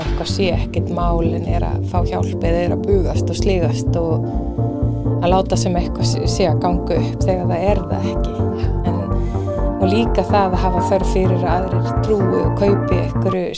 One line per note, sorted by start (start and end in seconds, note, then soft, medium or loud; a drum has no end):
0.05 0.16 G1 loud
0.05 0.39 G3 medium
0.05 0.39 A#3 medium
0.05 3.59 A#3 medium
0.05 0.39 D4 medium
0.05 3.59 F4 medium
0.05 0.39 F4 medium
0.05 0.39 A4 loud
0.05 5.49 A5 medium
0.05 muted clean electric guitar stroke loud
0.18 muted clean electric guitar stroke soft
0.29 0.49 G2 medium
0.29 muted clean electric guitar stroke soft
0.41 0.51 G3 medium
0.41 0.59 A#3 medium
0.41 0.52 A#3 medium
0.41 0.52 D4 medium
0.41 0.60 F4 medium
0.41 0.52 F4 medium
0.41 0.52 A4 medium
0.41 0.60 A#4 medium
0.53 0.64 G1 medium
0.53 0.74 G3 medium
0.53 0.74 A#3 medium
0.53 0.74 D4 medium
0.53 0.74 F4 medium
0.53 0.75 A4 medium
0.77 0.87 G2 medium
0.77 0.87 G3 medium
0.77 1.01 A#3 medium
0.77 0.87 A#3 medium
0.77 0.87 D4 medium
0.77 1.01 F4 medium
0.77 0.87 F4 medium
0.77 0.87 A4 medium
0.77 1.01 A4 medium
0.89 1.22 G3 medium
0.89 1.22 A#3 medium
0.89 1.22 D4 medium
0.89 1.22 F4 medium
0.89 1.22 A5 medium
1.01 1.21 G1 medium
1.24 1.44 G2 medium
1.24 1.34 G3 medium
1.24 1.34 A#3 medium
1.24 1.37 A#3 loud
1.24 1.34 D4 medium
1.24 1.34 F4 medium
1.24 1.37 F4 medium
1.24 1.35 A4 medium
1.24 1.38 A4 loud
1.48 1.68 G1 medium
1.48 1.61 A#3 medium
1.48 1.61 F4 medium
1.48 1.61 A4 medium
1.72 1.92 G2 medium
1.72 muted clean electric guitar stroke soft
1.84 muted clean electric guitar stroke soft
1.96 2.06 G1 medium
1.96 2.29 G3 medium
1.96 2.29 A#3 medium
1.96 2.29 D4 medium
1.96 2.30 F4 medium
1.96 2.30 A4 loud
1.96 muted clean electric guitar stroke loud
2.08 muted clean electric guitar stroke soft
2.19 2.40 G2 medium
2.19 muted clean electric guitar stroke soft
2.32 2.42 G3 medium
2.32 2.50 A#3 medium
2.32 2.42 A#3 medium
2.32 2.42 D4 medium
2.32 2.50 F4 medium
2.32 2.42 F4 medium
2.32 2.42 A4 medium
2.32 2.50 C5 medium
2.43 2.54 G1 medium
2.43 2.65 G3 medium
2.43 2.65 A#3 medium
2.43 2.65 D4 medium
2.43 2.65 F4 medium
2.43 2.65 A4 medium
2.67 2.78 G2 medium
2.67 2.77 G3 medium
2.67 2.91 A#3 medium
2.67 2.77 A#3 medium
2.67 2.77 D4 medium
2.67 2.77 F4 medium
2.67 2.91 F4 medium
2.67 2.77 A4 medium
2.67 2.92 A4 medium
2.79 3.12 G3 medium
2.79 3.12 A#3 medium
2.79 3.12 D4 medium
2.79 3.13 F4 medium
2.79 3.13 A4 medium
2.91 3.11 G1 loud
3.14 3.35 G2 medium
3.14 3.25 G3 medium
3.14 3.25 A#3 medium
3.14 3.28 A#3 loud
3.14 3.25 D4 medium
3.14 3.25 F4 medium
3.14 3.28 F4 medium
3.14 3.25 A4 medium
3.14 3.28 C5 loud
3.38 3.59 G1 medium
3.38 3.51 A#3 medium
3.38 3.52 F4 medium
3.38 3.52 A4 medium
3.62 3.83 A#2 medium
3.62 3.91 C4 medium
3.62 3.92 D4 medium
3.62 7.64 D4 medium
3.62 3.92 A4 medium
3.62 7.64 C5 medium
3.86 3.97 A#1 loud
3.86 4.20 A#3 medium
3.86 4.20 C4 medium
3.86 4.20 D4 medium
3.86 4.20 F4 medium
3.86 4.20 A4 loud
3.99 muted clean electric guitar stroke soft
4.10 4.30 A#2 medium
4.10 muted clean electric guitar stroke soft
4.22 4.32 A#3 medium
4.22 4.40 C4 medium
4.22 4.32 C4 medium
4.22 4.40 D4 medium
4.22 4.32 D4 medium
4.22 4.33 F4 medium
4.22 4.41 F4 medium
4.22 4.33 A4 medium
4.34 4.44 A#1 medium
4.34 4.55 A#3 medium
4.34 4.55 C4 medium
4.34 4.55 D4 medium
4.34 4.55 F4 medium
4.34 4.55 A4 medium
4.57 4.68 A#2 medium
4.57 4.68 A#3 medium
4.57 4.82 C4 medium
4.57 4.68 C4 medium
4.57 4.68 D4 medium
4.57 4.82 D4 medium
4.57 4.68 F4 medium
4.57 4.68 A4 medium
4.57 4.82 A4 medium
4.70 5.03 A#3 medium
4.70 5.03 C4 medium
4.70 5.03 D4 medium
4.70 5.03 F4 medium
4.70 5.03 A4 medium
4.82 5.01 A#1 loud
5.05 5.25 A#2 medium
5.05 5.15 A#3 medium
5.05 5.18 C4 loud
5.05 5.15 C4 medium
5.05 5.15 D4 medium
5.05 5.18 D4 loud
5.05 5.15 F4 medium
5.05 5.16 A4 medium
5.05 5.18 A4 loud
5.29 5.49 A#1 medium
5.29 5.42 C4 medium
5.29 5.42 D4 medium
5.29 5.42 A4 medium
5.53 5.73 A#2 medium
5.53 muted clean electric guitar stroke soft
5.65 muted clean electric guitar stroke soft
5.76 5.87 A#1 medium
5.76 6.10 A#3 medium
5.76 6.10 C4 medium
5.76 6.10 D4 medium
5.76 6.11 F4 medium
5.76 6.11 A4 loud
5.76 muted clean electric guitar stroke loud
5.89 muted clean electric guitar stroke soft
6.00 6.21 A#2 medium
6.00 muted clean electric guitar stroke soft
6.13 6.23 A#3 medium
6.13 6.31 C4 medium
6.13 6.23 C4 medium
6.13 6.23 D4 medium
6.13 6.31 D4 medium
6.13 6.23 F4 medium
6.13 6.23 A4 medium
6.13 6.31 C5 medium
6.24 6.35 A#1 medium
6.24 6.46 A#3 medium
6.24 6.46 C4 medium
6.24 6.46 D4 medium
6.24 6.46 F4 medium
6.24 6.46 A4 medium
6.48 6.59 A#2 medium
6.48 6.58 A#3 medium
6.48 6.72 C4 medium
6.48 6.58 C4 medium
6.48 6.58 D4 medium
6.48 6.72 D4 medium
6.48 6.58 F4 medium
6.48 6.58 A4 medium
6.48 6.73 A4 medium
6.61 6.93 A#3 medium
6.61 6.93 C4 medium
6.61 6.94 D4 medium
6.61 6.94 F4 medium
6.61 6.94 A4 medium
6.72 6.92 A#1 loud
6.96 7.16 A#2 medium
6.96 7.06 A#3 medium
6.96 7.08 C4 loud
6.96 7.06 C4 medium
6.96 7.06 D4 medium
6.96 7.09 D4 loud
6.96 7.06 F4 medium
6.96 7.06 A4 medium
6.96 7.09 A4 loud
7.19 7.30 A#1 medium
7.19 7.32 C4 medium
7.19 7.33 D4 medium
7.19 7.33 A4 medium
7.19 7.64 D5 medium
7.43 7.54 A#2 medium
7.43 muted clean electric guitar stroke soft
7.56 muted clean electric guitar stroke soft
7.67 7.78 G1 loud
7.67 8.01 G3 medium
7.67 11.21 A#3 medium
7.67 8.01 A#3 medium
7.67 8.01 D4 medium
7.67 11.21 F4 medium
7.67 8.01 F4 medium
7.67 8.01 A4 loud
7.67 11.21 G5 medium
7.67 muted clean electric guitar stroke loud
7.80 muted clean electric guitar stroke soft
7.91 8.11 G2 medium
7.91 muted clean electric guitar stroke soft
8.04 8.13 G3 medium
8.04 8.21 A#3 medium
8.04 8.14 A#3 medium
8.04 8.14 D4 medium
8.04 8.21 F4 medium
8.04 8.14 F4 medium
8.04 8.22 A4 medium
8.04 8.14 A4 medium
8.15 8.25 G1 medium
8.15 8.36 G3 medium
8.15 8.36 A#3 medium
8.15 8.36 D4 medium
8.15 8.36 F4 medium
8.15 8.37 A4 medium
8.39 8.49 G2 medium
8.39 8.49 G3 medium
8.39 8.63 A#3 medium
8.39 8.49 A#3 medium
8.39 8.49 D4 medium
8.39 8.63 F4 medium
8.39 8.49 F4 medium
8.39 8.63 A4 medium
8.39 8.49 A4 medium
8.51 8.84 G3 medium
8.51 8.84 A#3 medium
8.51 8.84 D4 medium
8.51 8.84 F4 medium
8.51 8.84 A4 medium
8.63 8.83 G1 loud
8.86 9.06 G2 medium
8.86 8.96 G3 medium
8.86 8.99 A#3 loud
8.86 8.96 A#3 medium
8.86 8.96 D4 medium
8.86 8.99 F4 medium
8.86 8.97 F4 medium
8.86 8.97 A4 loud
8.86 8.99 A#4 loud
8.99 9.13 D5 medium
9.10 9.30 G1 medium
9.10 9.23 A#3 medium
9.10 9.23 F4 medium
9.10 9.23 A#4 medium
9.34 9.54 G2 medium
9.34 muted clean electric guitar stroke soft
9.46 9.61 D5 medium
9.46 muted clean electric guitar stroke soft
9.58 9.68 G1 loud
9.58 9.91 G3 medium
9.58 9.91 A#3 medium
9.58 9.91 D4 medium
9.58 9.91 F4 medium
9.58 9.92 A5 medium
9.58 muted clean electric guitar stroke loud
9.70 muted clean electric guitar stroke soft
9.82 10.01 G2 medium
9.82 9.97 F5 medium
9.82 muted clean electric guitar stroke soft
9.94 10.04 G3 medium
9.94 10.12 A#3 medium
9.94 10.04 A#3 medium
9.94 10.04 D4 medium
9.94 10.04 F4 medium
9.94 10.12 F4 medium
9.94 10.04 A4 medium
9.94 10.12 A4 medium
10.05 10.16 G1 medium
10.05 10.27 G3 medium
10.05 10.27 A#3 medium
10.05 10.27 D4 medium
10.05 10.27 F4 medium
10.05 10.27 A4 medium
10.29 10.40 G2 medium
10.29 10.39 G3 medium
10.29 10.53 A#3 medium
10.29 10.39 A#3 medium
10.29 10.39 D4 medium
10.29 10.39 F4 medium
10.29 10.53 F4 medium
10.29 10.39 A4 medium
10.29 10.54 A4 medium
10.42 10.74 G3 medium
10.42 10.74 A#3 medium
10.42 10.74 D4 medium
10.42 10.75 F4 medium
10.42 10.75 A4 medium
10.53 10.73 G1 loud
10.53 11.01 A#5 medium
10.77 10.97 G2 medium
10.77 10.87 G3 medium
10.77 10.89 A#3 loud
10.77 10.87 A#3 medium
10.77 10.87 D4 medium
10.77 10.90 F4 loud
10.77 10.87 F4 medium
10.77 10.90 G4 loud
10.77 10.87 A4 medium
11.01 11.21 G1 medium
11.01 11.13 A#3 medium
11.01 11.14 F4 medium
11.01 11.14 A4 medium
11.24 11.44 A#2 medium
11.24 11.53 C4 medium
11.24 13.33 D4 medium
11.24 11.54 D4 medium
11.24 11.54 A4 loud
11.24 13.13 C5 medium
11.24 13.33 A5 medium
11.48 11.59 A#1 medium
11.48 11.82 A#3 medium
11.48 11.82 C4 medium
11.48 11.82 D4 medium
11.48 11.82 F4 medium
11.48 11.82 A4 loud
11.61 muted clean electric guitar stroke soft
11.72 11.92 A#2 medium
11.72 muted clean electric guitar stroke soft
11.84 11.94 A#3 medium
11.84 12.02 C4 medium
11.84 11.94 C4 medium
11.84 11.94 D4 medium
11.84 12.02 D4 medium
11.84 11.94 F4 medium
11.84 11.95 A4 medium
11.84 12.03 A#4 medium
11.96 12.06 A#1 medium
11.96 12.17 A#3 medium
11.96 12.17 C4 medium
11.96 12.17 D4 medium
11.96 12.17 F4 medium
11.96 12.17 A4 medium
12.19 12.30 A#2 medium
12.19 12.29 A#3 medium
12.19 12.43 C4 medium
12.19 12.30 C4 medium
12.19 12.30 D4 medium
12.19 12.44 D4 medium
12.19 12.30 F4 medium
12.19 12.30 A4 medium
12.19 12.44 A4 medium
12.32 12.65 A#3 medium
12.32 12.65 C4 medium
12.32 12.65 D4 medium
12.32 12.65 F4 medium
12.32 12.65 A5 medium
12.44 12.63 A#1 loud
12.67 12.87 A#2 medium
12.67 12.77 A#3 medium
12.67 12.80 C4 loud
12.67 12.77 C4 medium
12.67 12.80 D4 loud
12.67 12.77 D4 medium
12.67 12.77 F4 medium
12.67 12.77 A4 medium
12.67 12.80 A4 loud
12.80 12.94 D5 medium
12.91 13.11 A#1 medium
12.91 13.04 C4 medium
12.91 13.04 D4 medium
12.91 13.04 A4 loud
13.15 13.33 A#2 medium
13.15 13.33 D5 medium
13.15 muted clean electric guitar stroke soft
13.27 13.33 D5 medium
13.27 muted clean electric guitar stroke soft